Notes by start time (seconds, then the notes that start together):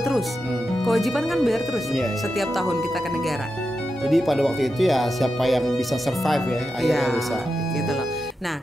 Already playing: B2 B3 G#5
0.07 B4
0.26 D#4 F#5
0.47 B3
0.68 F#3 D#5
0.89 D#4
1.10 B3
1.32 B4
1.52 D#4 D#5
1.78 B3
1.98 G#2 E5
2.24 E4
2.44 B3 B5
2.69 B4
2.91 E4
3.13 B3
3.35 A2 A5
3.57 F#4
3.78 C#4 F#5
3.89 G#5
3.97 F#5
4.02 C#5
4.06 G#5
4.13 F#5
4.21 F#4 G#5
4.32 F#5
4.49 C#4
4.72 B2 D#5
4.97 F#4
5.21 B3
5.44 B4
5.65 F#4 D#5
5.90 B3
6.12 F#3 E5
6.37 F#4
6.59 B3 F#5
6.82 B4
7.04 F#4
7.26 B3
7.45 E3 G#5
7.87 B3 G#4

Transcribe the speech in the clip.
terus. Kewajiban kan bayar terus Hmm. Iya, iya. setiap tahun kita ke negara. Jadi pada waktu itu ya siapa yang bisa survive ya akhirnya Ya, bisa itu gitu ya. loh. Nah,